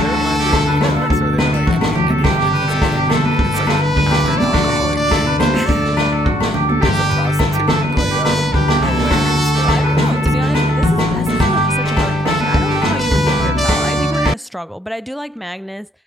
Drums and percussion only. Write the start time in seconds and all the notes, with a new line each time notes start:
0.11 snare
0.40 snare
0.53 kick, snare, low agogo
0.81 snare, high conga, low conga, low agogo
0.96 high conga
1.10 kick
1.38 snare, high conga, low agogo
1.67 kick, snare
1.81 snare, high conga, low agogo
1.96 low conga
2.10 high conga
2.24 kick, snare, low conga, low agogo
2.40 snare
2.68 snare
2.82 kick, snare, low agogo
3.10 snare, high conga, low conga, low agogo
3.26 high conga
3.39 kick
3.54 snare
3.67 snare, high conga, low agogo
3.97 kick, snare
4.11 snare, high conga, low agogo
4.25 low conga
4.40 high conga
4.53 kick, snare, low conga, low agogo
4.82 low conga
5.11 kick, snare, low agogo
5.40 snare, high conga, low conga, low agogo
5.54 high conga
5.69 kick
5.84 snare
5.97 snare, low agogo
6.26 kick
6.40 snare, high conga, low agogo
6.54 low conga
6.70 high conga
6.82 kick, snare, low conga, low agogo
6.99 snare
7.39 kick, snare, low agogo
7.68 snare, high conga, low conga, low agogo
7.84 high conga
7.97 kick, snare
8.25 snare, high conga, low agogo
8.54 kick, snare
8.68 snare, high conga, low agogo
8.83 low conga
8.98 snare, high conga
9.11 kick, snare, low conga, low agogo
9.55 snare
9.68 kick, snare, low agogo
9.97 snare, high conga, low conga, low agogo
10.12 high conga
10.26 kick
10.41 snare
10.54 snare, high conga, low agogo
10.83 kick
10.97 snare, high conga, low agogo
11.11 low conga
11.26 snare, high conga
11.39 kick, snare, low conga, low agogo
11.55 snare
11.84 snare
11.97 kick, snare, low agogo
12.26 snare, low conga, low agogo
12.40 high conga
12.54 kick
12.70 snare
12.82 snare, high conga, low agogo
13.12 kick, snare
13.27 snare, high conga, low agogo
13.40 low conga
13.56 high conga
13.68 kick, snare, low agogo
13.84 snare
13.98 low conga
14.26 kick, snare, low agogo